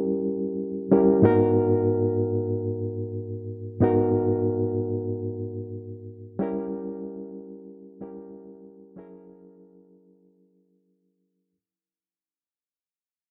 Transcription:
0.00 0.87 G3 medium
0.00 0.88 C#4 medium
0.00 0.88 E4 medium
0.00 0.88 G4 medium
0.00 0.89 A#4 medium
0.91 1.24 G3 medium
0.91 1.24 C#4 medium
0.91 1.24 E4 medium
0.91 1.24 G4 medium
0.91 1.24 A#4 medium
1.22 3.77 G#2 medium
1.22 1.30 A#3 medium
1.22 3.78 D#4 medium
1.22 3.78 F#4 medium
1.22 3.79 A#4 medium
1.30 3.80 B3 medium
3.80 6.35 G#2 medium
3.80 6.36 B3 medium
3.80 6.36 D#4 medium
3.80 6.36 F#4 medium
3.80 6.37 A#4 medium
6.39 7.97 G3 medium
6.39 7.98 C#4 medium
6.39 7.98 E4 medium
6.39 7.98 G4 medium
6.39 7.99 A#4 medium
8.01 8.97 G3 medium
8.01 8.96 C#4 soft
8.01 8.97 E4 medium
8.01 8.98 G4 medium
8.01 8.98 A#4 medium
8.96 11.51 F#3 medium
8.96 11.51 C#4 medium
8.96 11.52 E4 medium
8.96 11.52 G#4 medium
8.96 11.52 A#4 medium

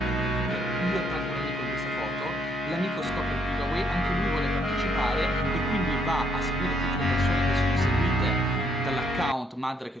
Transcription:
0.00 0.46 B1 medium
0.00 0.46 B2 medium
0.00 0.46 G#3 soft
0.00 0.46 D#4 soft
0.00 0.46 F#4 soft
0.00 0.45 B4 loud
0.48 2.97 C#3 soft
0.48 2.97 G#3 soft
0.48 2.97 C#4 soft
0.48 2.97 F4 soft
0.48 1.29 A#4 medium
1.32 2.14 G#4 medium
3.00 4.59 F#1 medium
3.00 4.59 F#2 medium
3.00 4.59 A#3 soft
3.00 4.59 C#4 soft
3.00 3.99 F#4 medium
4.02 4.19 G#4 medium
4.21 4.56 A#4 loud
4.62 5.40 F#1 medium
4.62 5.41 F#2 medium
4.62 5.40 G#3 medium
4.62 5.40 C4 medium
4.62 5.41 G#4 soft
4.62 5.41 A#4 loud
5.43 6.95 F1 medium
5.43 6.96 F2 medium
5.43 6.95 B3 soft
5.43 6.95 C#4 soft
5.43 6.58 G#4 loud
6.61 6.94 C#5 loud
6.99 7.75 F#1 medium
6.99 7.75 F#2 medium
6.99 7.75 A#3 medium
6.99 7.75 C#4 medium
6.99 7.75 F#4 medium
6.99 7.75 C#5 loud
7.77 8.55 B1 medium
7.77 8.55 B2 medium
7.77 8.55 B3 medium
7.77 8.55 D#4 medium
7.77 8.55 F#4 medium
7.77 8.94 G#4 loud
8.57 9.32 C#3 medium
8.57 9.32 A#3 medium
8.57 9.32 C#4 medium
8.57 9.32 F#4 medium
8.98 9.32 A#4 loud

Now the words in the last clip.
Perché? Perché io taggo un amico in questa foto, l'amico scopre il giveaway, anche lui vuole partecipare e quindi va a seguire tutte le persone che sono seguite dall'account madre che